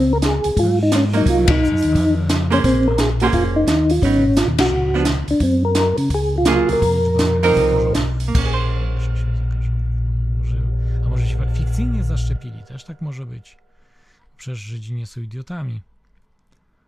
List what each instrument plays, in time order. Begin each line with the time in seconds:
Already playing: tonewheel organ C#2 C4
0.13 tonewheel organ A#4
0.22 tonewheel organ G#4, snare, closed hi-hat
0.44 tonewheel organ C#2, open hi-hat
0.56 tonewheel organ G#2 F4, kick, open hi-hat
0.83 tonewheel organ D#4
0.92 tonewheel organ C#4, snare, closed hi-hat
1.13 hollow-body jazz guitar F#3 A#3 D#4, tonewheel organ D#4, open hi-hat
1.26 tonewheel organ C2 F4, kick, open hi-hat
1.48 tonewheel organ D#4, kick, ride
1.72 tonewheel organ F#2
1.82 tonewheel organ D#2, open hi-hat
1.95 tonewheel organ F2, kick, open hi-hat
2.29 snare, closed hi-hat
2.50 hollow-body jazz guitar A#3 C#4 G#4 C5, tonewheel organ C#4, open hi-hat
2.64 tonewheel organ A#1 C4, kick, open hi-hat
2.88 tonewheel organ A#4
2.98 tonewheel organ G#4, snare, closed hi-hat
3.20 hollow-body jazz guitar A#3 C#4 G#4 C5, tonewheel organ F#4, open hi-hat
3.33 tonewheel organ F1 F4, kick, open hi-hat
3.56 tonewheel organ D#4
3.67 tonewheel organ D#2, snare, closed hi-hat
3.90 tonewheel organ F4, open hi-hat
4.02 tonewheel organ G#1 C#4, hollow-body jazz guitar F#3 B3 D#4, kick, open hi-hat
4.37 tonewheel organ F4, snare, closed hi-hat
4.48 tonewheel organ D#2
4.58 tonewheel organ B1 F#4, snare, ride
4.71 tonewheel organ C#2
4.94 hollow-body jazz guitar F3 B3 D4
5.05 snare, closed hi-hat
5.28 tonewheel organ C#2 D4, open hi-hat
5.40 tonewheel organ F#2 C4, kick, open hi-hat
5.65 tonewheel organ A#4
5.75 snare, closed hi-hat
5.98 tonewheel organ C#3, open hi-hat
6.10 tonewheel organ C#2, kick, open hi-hat
6.14 tonewheel organ G#4
6.38 tonewheel organ F4
6.45 hollow-body jazz guitar F#3 A#3 F4 G#4, snare, closed hi-hat
6.69 tonewheel organ C#2 A#4, open hi-hat
6.82 tonewheel organ F2, kick, open hi-hat
7.19 snare, closed hi-hat
7.43 hollow-body jazz guitar F3 C4 D#4 A#4, open hi-hat
7.56 tonewheel organ C2, kick, open hi-hat
7.94 tonewheel organ B1, snare, closed hi-hat
8.20 open hi-hat
8.28 hollow-body jazz guitar A#3
8.35 tonewheel organ A#1, hollow-body jazz guitar C#4, kick, crash
8.46 hollow-body jazz guitar G#4
8.54 hollow-body jazz guitar C5
8.61 cymbal swell